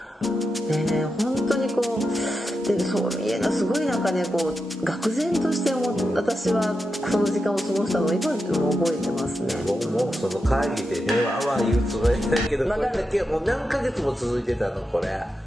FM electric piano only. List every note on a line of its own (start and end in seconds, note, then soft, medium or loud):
0.21 0.83 G#3 medium
0.21 0.83 A#3 medium
0.21 0.83 C#4 medium
0.21 0.84 F4 medium
0.21 0.84 A#4 medium
0.85 0.97 G#3 medium
0.85 0.98 A#3 medium
0.85 0.98 C#4 medium
0.85 0.98 F4 medium
0.85 0.99 A#4 medium
1.35 1.95 G#3 medium
1.35 1.96 A#3 medium
1.35 1.96 C#4 medium
1.35 1.97 F4 medium
1.35 1.97 A#4 medium
1.97 2.73 G#3 medium
1.97 2.74 A#3 medium
1.97 2.75 C#4 medium
2.02 2.76 F4 medium
2.02 2.77 A#4 medium
2.77 3.38 F#3 medium
2.77 3.39 B3 medium
2.77 3.39 C#4 medium
2.77 3.40 D#4 medium
2.77 3.40 A#4 medium
3.41 3.87 F#3 medium
3.41 3.87 B3 medium
3.41 3.88 C#4 medium
3.41 3.88 D#4 medium
3.41 3.89 A#4 medium
3.89 5.29 F#3 medium
3.89 5.30 B3 medium
3.89 5.31 C#4 medium
3.94 5.32 D#4 medium
3.94 5.33 A#4 medium
5.32 5.93 F#3 medium
5.32 5.94 A#3 medium
5.32 5.94 C#4 medium
5.32 5.95 D#4 medium
5.32 5.95 G#4 medium
5.96 6.08 F#3 medium
5.96 6.08 A#3 medium
5.96 6.09 C#4 medium
5.96 6.09 D#4 medium
5.96 6.10 G#4 medium
6.45 7.06 F#3 medium
6.45 7.06 A#3 medium
6.45 7.07 C#4 medium
6.45 7.07 D#4 medium
6.45 7.08 G#4 medium
7.07 7.84 F#3 medium
7.07 7.85 A#3 medium
7.07 7.86 C#4 medium
7.13 7.87 D#4 medium
7.13 7.88 G#4 medium
7.88 8.49 F#3 medium
7.88 8.49 A#3 medium
7.88 8.50 C#4 medium
7.88 8.50 F4 medium
7.88 8.51 G#4 medium
8.51 8.97 F#3 medium
8.51 8.98 A#3 medium
8.51 8.98 C#4 medium
8.51 8.99 F4 medium
8.51 8.99 G#4 medium
8.99 10.39 F#3 medium
8.99 10.40 A#3 medium
8.99 10.41 C#4 medium
9.04 10.42 F4 medium
9.04 10.43 G#4 medium
10.43 11.04 G#3 medium
10.43 11.05 A#3 medium
10.43 11.05 C#4 medium
10.43 11.06 F4 medium
10.43 11.06 A#4 medium
11.06 11.18 G#3 medium
11.06 11.19 A#3 medium
11.06 11.19 C#4 medium
11.06 11.20 F4 medium
11.06 11.20 A#4 medium
11.56 12.16 G#3 medium
11.56 12.17 A#3 medium
11.56 12.17 C#4 medium
11.56 12.18 F4 medium
11.56 12.18 A#4 medium
12.18 12.47 G#3 medium
12.18 12.47 A#3 medium
12.18 12.47 C#4 medium
12.23 12.47 F4 medium
12.23 12.47 A#4 medium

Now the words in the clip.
ねね本当にこうでそう見えなすごいなんかねこう愕然としても、うん、私はその時間を過ごしたのを今でも覚えてますね。僕もその会議でねわわ言うつもりないけどこれだけもう何ヶ月も続いてたのこれ。